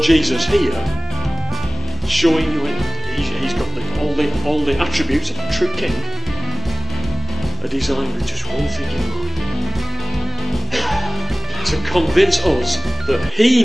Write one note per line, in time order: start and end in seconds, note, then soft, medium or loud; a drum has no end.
0.09 0.45 G2 loud
0.09 0.38 D3 medium
0.09 0.38 F#3 medium
0.09 0.38 C4 loud
0.09 0.38 E4 loud
0.09 kick medium
0.09 snare soft
0.09 closed hi-hat medium
0.34 0.51 F4 loud
0.34 snare soft
0.34 closed hi-hat medium
0.48 0.71 D2 medium
0.48 0.76 D4 medium
0.48 kick medium
0.48 snare loud
0.48 closed hi-hat medium
0.71 0.85 D2 loud
0.71 0.94 D3 medium
0.71 0.94 F#3 medium
0.71 0.93 C4 loud
0.71 0.87 C4 medium
0.71 0.93 E4 loud
0.71 snare soft
0.71 closed hi-hat medium
0.86 1.09 D2 medium
0.86 1.14 F4 medium
0.86 kick medium
0.86 closed hi-hat medium
1.10 1.23 D2 loud
1.10 1.33 D3 medium
1.10 1.32 F#3 medium
1.10 1.32 C4 medium
1.10 1.26 D4 medium
1.10 1.32 E4 medium
1.10 snare soft
1.10 closed hi-hat soft
1.25 1.48 F#2 loud
1.25 1.51 C4 medium
1.25 kick medium
1.25 high tom medium
1.38 mid tom medium
1.48 1.62 F#2 medium
1.48 1.63 D4 loud
1.48 snare loud
1.63 1.99 D2 loud
1.63 1.92 D3 medium
1.63 1.92 F#3 medium
1.63 1.92 C4 medium
1.63 1.92 E4 medium
1.63 kick medium
1.63 ride medium
1.88 snare soft
1.88 ride medium
2.02 2.38 F#2 medium
2.02 kick medium
2.02 snare medium
2.02 ride medium
2.26 2.48 D3 medium
2.26 2.48 F#3 medium
2.26 2.48 C4 medium
2.26 2.42 C4 medium
2.26 2.48 E4 medium
2.26 snare soft
2.26 ride medium
2.40 2.63 A2 medium
2.40 2.65 D4 medium
2.40 kick medium
2.40 ride medium
2.65 2.78 A2 medium
2.65 2.87 D3 medium
2.65 2.87 F#3 medium
2.65 2.86 C4 medium
2.65 2.86 E4 medium
2.65 2.80 F4 medium
2.65 snare soft
2.65 ride medium
2.79 3.02 B2 loud
2.79 3.18 A4 medium
2.79 kick medium
2.79 snare loud
2.79 ride medium
3.03 3.17 F#1 medium
3.03 snare soft
3.03 ride medium
3.17 3.54 G1 medium
3.17 3.46 G3 medium
3.17 3.46 B3 medium
3.17 3.47 F4 loud
3.17 3.43 G4 medium
3.17 3.47 A4 loud
3.17 kick medium
3.17 ride medium
3.43 3.57 F4 medium
3.43 snare soft
3.43 ride medium
3.56 3.79 G1 loud
3.56 3.81 D4 medium
3.56 kick medium
3.56 snare loud
3.56 ride medium
3.81 3.94 G1 loud
3.81 4.03 G3 medium
3.81 4.03 B3 medium
3.81 4.94 D4 medium
3.81 4.03 F4 medium
3.81 4.02 A4 medium
3.81 snare soft
3.81 ride medium
3.95 4.18 G1 medium
3.95 kick medium
3.95 ride medium
4.19 4.33 G1 medium
4.19 4.41 G3 medium
4.19 4.41 B3 medium
4.19 4.41 F4 medium
4.19 4.41 A4 medium
4.19 snare soft
4.19 ride medium
4.34 4.57 B1 medium
4.34 kick medium
4.34 snare loud
4.34 ride medium
4.58 4.71 B1 medium
4.58 snare soft
4.58 ride medium
4.72 5.09 D2 medium
4.72 5.01 D3 medium
4.72 5.01 F#3 medium
4.72 5.01 C4 loud
4.72 5.01 E4 medium
4.72 kick medium
4.72 snare soft
4.72 ride medium
4.97 snare soft
4.97 ride medium
5.11 5.47 F#2 loud
5.11 kick medium
5.11 snare loud
5.11 ride medium
5.35 5.57 D3 medium
5.35 5.57 F#3 medium
5.35 5.57 C4 medium
5.35 5.57 E4 medium
5.35 snare soft
5.35 ride medium
5.39 5.63 E5 medium
5.49 5.73 A2 medium
5.49 kick medium
5.49 ride medium
5.66 5.77 D5 medium
5.74 5.88 A2 loud
5.74 5.96 D3 medium
5.74 5.96 F#3 medium
5.74 5.95 C4 medium
5.74 5.95 E4 medium
5.74 5.89 B4 medium
5.74 snare soft
5.74 ride medium
5.88 6.11 B2 loud
5.88 6.02 A4 medium
5.88 kick medium
5.88 snare loud
5.88 ride medium
6.03 6.17 F#4 medium
6.12 6.26 B2 medium
6.12 snare soft
6.12 ride medium
6.17 6.28 E4 medium
6.26 6.63 G2 medium
6.26 6.55 D3 medium
6.26 6.56 F#3 medium
6.26 6.56 C4 medium
6.26 6.40 D4 medium
6.26 6.56 E4 loud
6.26 kick medium
6.26 ride medium
6.42 6.54 B3 medium
6.51 snare soft
6.51 ride medium
6.56 6.67 A3 medium
6.65 6.88 D2 medium
6.65 7.42 A3 loud
6.65 kick medium
6.65 snare loud
6.65 ride medium
6.90 7.03 D2 medium
6.90 7.12 D3 medium
6.90 7.12 F#3 medium
6.90 7.12 C4 medium
6.90 7.11 E4 loud
6.90 snare soft
6.90 ride medium
7.03 7.27 D2 medium
7.03 kick medium
7.03 snare soft
7.03 ride medium
7.28 7.42 D2 medium
7.28 7.51 D3 medium
7.28 7.51 F#3 medium
7.28 7.50 C4 medium
7.28 7.50 E4 medium
7.28 snare soft
7.28 ride medium
7.42 7.66 F#2 loud
7.42 kick medium
7.42 snare medium
7.42 ride medium
7.67 7.81 A1 medium
7.67 snare soft
7.67 ride medium
7.81 8.18 G1 medium
7.81 8.10 G3 medium
7.81 8.11 B3 medium
7.81 8.11 F4 medium
7.81 8.11 A4 medium
7.81 kick medium
7.81 snare soft
7.81 ride medium
8.05 snare soft
8.05 ride medium
8.20 8.56 B1 medium
8.20 kick medium
8.20 snare loud
8.20 ride medium
8.44 8.67 G3 medium
8.44 8.67 B3 medium
8.44 8.67 F4 medium
8.44 8.67 A4 loud
8.44 snare soft
8.44 ride medium
8.50 8.73 E5 medium
8.59 8.82 D2 medium
8.59 kick medium
8.59 snare soft
8.59 ride medium
8.76 8.88 D5 medium
8.83 8.97 D2 loud
8.83 9.06 G3 medium
8.83 9.05 B3 medium
8.83 9.05 F4 medium
8.83 9.05 A4 medium
8.83 snare soft
8.83 ride medium
8.88 8.99 B4 medium
8.98 9.21 E2 loud
8.98 9.12 A4 medium
8.98 kick medium
8.98 snare loud
8.98 ride medium
9.13 9.27 F4 medium
9.22 9.35 E2 medium
9.22 snare soft
9.22 ride medium
9.27 9.38 E4 medium
9.36 9.73 C2 loud
9.36 9.65 G3 medium
9.36 9.65 B3 medium
9.36 9.53 D4 medium
9.36 9.66 F4 medium
9.36 9.66 A4 medium
9.36 kick medium
9.36 ride medium
9.53 9.64 B3 medium
9.62 snare soft
9.62 ride medium
9.66 9.79 A3 medium
9.75 9.98 G1 medium
9.75 10.52 B3 medium
9.75 kick medium
9.75 snare loud
9.75 ride medium
9.99 10.13 G1 loud
9.99 10.22 G3 medium
9.99 10.21 B3 medium
9.99 10.21 F4 medium
9.99 10.21 A4 medium
9.99 snare soft
9.99 ride medium
10.14 10.37 G1 medium
10.14 kick medium
10.14 ride medium
10.38 10.52 G1 medium
10.38 10.61 G3 medium
10.38 10.60 B3 medium
10.38 10.60 F4 medium
10.38 10.60 A4 medium
10.38 snare soft
10.38 ride medium
10.52 10.76 B1 loud
10.52 kick medium
10.52 snare loud
10.52 ride medium
10.77 10.90 B1 medium
10.77 snare soft
10.77 ride medium
10.91 11.27 G1 loud
10.91 11.20 G3 medium
10.91 11.20 D4 medium
10.91 11.20 F4 medium
10.91 11.20 A#4 loud
10.91 11.05 D5 loud
10.91 kick medium
10.91 snare soft
10.91 ride medium
11.05 11.17 G4 loud
11.15 snare soft
11.15 ride medium
11.20 11.31 D5 medium
11.30 11.66 A#1 loud
11.30 11.43 G4 loud
11.30 kick medium
11.30 snare loud
11.30 ride medium
11.44 11.56 D5 medium
11.54 11.76 G3 medium
11.54 11.76 D4 medium
11.54 11.76 F4 medium
11.54 11.76 A#4 loud
11.54 snare soft
11.54 ride medium
11.59 11.70 G4 medium
11.69 11.91 D2 medium
11.69 11.94 D4 loud
11.69 kick medium
11.69 ride medium
11.93 12.06 D2 medium
11.93 12.15 G3 medium
11.93 12.15 D4 loud
11.93 12.15 F4 medium
11.93 12.14 A#4 loud
11.93 snare soft
11.93 ride medium
12.07 12.21 D5 loud
12.07 kick medium
12.07 snare loud
12.07 ride medium
12.24 12.38 F5 medium
12.31 12.45 C2 medium
12.31 snare soft
12.31 ride medium
12.38 12.48 D5 medium
12.45 12.82 D2 medium
12.45 12.74 D3 medium
12.45 12.75 F#3 medium
12.45 12.75 C4 loud
12.45 12.75 E4 loud
12.45 kick medium
12.45 snare soft
12.45 ride medium
12.50 12.61 D5 loud
12.62 12.73 F5 medium
12.71 12.86 D5 medium
12.71 snare soft
12.71 ride medium
12.84 13.07 D2 loud
12.84 13.00 D5 medium
12.84 kick medium
12.84 snare loud
12.84 ride medium
13.00 13.11 F5 medium
13.09 13.22 D2 loud
13.09 13.30 D3 medium
13.09 13.30 F#3 medium
13.09 13.30 C4 medium
13.09 13.30 E4 medium
13.09 snare soft
13.09 ride medium
13.14 13.25 D5 medium
13.23 13.30 D2 medium
13.23 13.30 D5 loud
13.23 kick medium
13.23 snare soft
13.23 ride medium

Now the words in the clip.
Jesus here showing he's got the, all, the, all the attributes of a true king, are designed with just one thing in mind to convince us that he